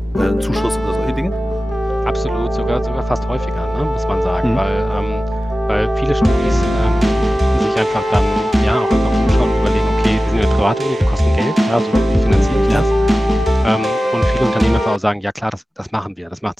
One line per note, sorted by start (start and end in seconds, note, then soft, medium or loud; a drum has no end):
0.00 0.14 A1 medium
0.00 0.12 A3 medium
0.00 0.13 C4 medium
0.00 0.15 G4 medium
0.00 6.21 A4 medium
0.00 0.14 E5 medium
0.00 6.21 G5 medium
0.00 0.13 C6 medium
0.00 downlifter medium
0.15 6.21 A1 medium
0.15 6.19 G3 medium
0.15 6.20 A3 medium
0.15 0.35 A4 medium
0.15 6.20 D6 medium
0.19 6.22 D4 medium
0.19 6.23 G4 medium
0.37 0.53 C5 medium
0.55 1.27 A4 loud
0.55 0.74 E5 medium
0.75 0.91 A5 medium
0.93 1.12 E5 medium
1.14 1.30 A4 medium
1.31 1.50 E5 medium
1.51 1.68 A4 medium
1.69 2.24 G4 medium
1.69 1.87 A4 medium
1.89 2.05 C5 medium
2.08 2.27 E5 medium
2.27 2.49 F4 medium
2.27 2.43 A5 medium
2.45 2.84 G4 medium
2.45 2.64 E5 medium
2.66 2.82 A4 medium
2.83 5.45 A4 medium
2.83 3.02 E5 medium
3.03 3.19 A4 medium
3.20 3.39 A4 medium
3.40 3.57 C5 medium
3.58 3.78 E5 medium
3.78 3.95 A5 medium
3.96 4.16 E5 medium
4.16 4.33 A4 medium
4.34 4.54 E5 medium
4.55 4.71 A4 medium
4.72 4.91 A4 medium
4.93 5.09 C5 medium
5.11 5.30 E5 medium
5.32 5.47 A5 medium
5.49 6.22 G4 medium
5.49 5.68 E5 medium
5.69 5.86 A4 medium
5.88 6.06 E5 medium
6.08 6.24 A4 medium
6.21 8.85 A3 medium
6.21 8.86 C4 medium
6.21 14.96 G4 medium
6.21 6.43 A4 medium
6.21 12.28 G5 medium
6.21 12.28 C6 medium
6.21 kick loud
6.21 ride medium
6.21 impact medium
6.25 7.36 A1 loud
6.25 7.04 F4 loud
6.25 8.88 G4 medium
6.25 8.87 E5 medium
6.46 6.61 C5 medium
6.63 6.82 E5 medium
6.63 ride medium
6.84 6.99 A5 loud
7.01 7.80 G4 loud
7.01 7.20 E5 medium
7.01 snare loud
7.01 ride medium
7.22 7.38 A4 loud
7.22 snare soft
7.39 7.57 C2 loud
7.39 7.58 E5 medium
7.39 ride medium
7.59 7.76 A4 medium
7.59 snare medium
7.77 7.95 A4 medium
7.77 8.55 A4 loud
7.77 ride medium
7.97 8.13 C5 medium
8.14 8.34 E5 medium
8.14 kick medium
8.14 ride medium
8.36 8.51 A5 loud
8.36 snare soft
8.53 8.71 C2 loud
8.53 9.28 G4 loud
8.53 8.72 E5 medium
8.53 snare loud
8.53 ride medium
8.73 8.90 A4 loud
8.90 10.39 A1 medium
8.90 9.24 A3 medium
8.90 9.25 C4 medium
8.90 9.25 E4 medium
8.90 9.26 G4 medium
8.90 9.10 E5 loud
8.90 ride medium
9.11 9.28 A4 loud
9.11 snare soft
9.26 11.32 A3 medium
9.26 11.34 C4 medium
9.26 9.47 A4 medium
9.26 10.77 A4 loud
9.26 kick loud
9.26 ride medium
9.31 11.35 E4 medium
9.31 11.36 G4 medium
9.49 9.65 C5 medium
9.66 9.86 E5 medium
9.66 ride medium
9.87 10.03 A5 loud
10.04 10.24 E5 medium
10.04 snare loud
10.04 ride medium
10.25 10.42 A4 loud
10.42 10.60 C2 loud
10.42 10.62 E5 loud
10.42 ride medium
10.63 10.79 A4 loud
10.80 10.99 A4 medium
10.80 ride medium
11.00 11.16 C5 medium
11.00 kick medium
11.18 11.36 D2 medium
11.18 11.37 E5 medium
11.18 ride medium
11.38 11.54 A5 medium
11.38 snare medium
11.56 11.75 E5 medium
11.56 snare loud
11.56 ride medium
11.76 11.93 A4 loud
11.76 snare soft
11.93 12.28 A1 medium
11.93 12.27 A3 medium
11.93 12.28 C4 medium
11.93 12.29 E4 medium
11.93 12.29 G4 loud
11.93 12.14 E5 loud
11.93 ride medium
12.15 12.31 A4 loud
12.15 kick medium
12.30 13.43 A1 loud
12.30 14.93 G3 medium
12.30 13.42 G4 loud
12.30 12.51 A4 medium
12.30 14.96 G5 medium
12.30 14.96 D6 medium
12.30 kick loud
12.30 ride medium
12.34 14.95 D4 medium
12.34 14.96 G4 medium
12.53 12.68 C5 loud
12.70 12.90 E5 medium
12.70 ride medium
12.91 13.07 A5 loud
13.08 13.28 E5 medium
13.08 snare loud
13.08 ride medium
13.29 13.45 A4 loud
13.29 snare medium
13.46 13.64 C2 loud
13.46 13.62 A4 loud
13.46 13.66 E5 loud
13.46 ride medium
13.67 13.83 A4 medium
13.67 snare medium
13.84 14.03 A4 medium
13.84 14.62 C5 loud
13.84 ride medium
14.05 14.20 C5 loud
14.22 14.42 E5 medium
14.22 kick medium
14.22 ride medium
14.42 14.58 A5 loud
14.42 snare soft
14.60 14.78 C2 loud
14.60 14.96 A#4 loud
14.60 14.79 E5 medium
14.60 snare loud
14.60 ride medium
14.80 14.96 A4 loud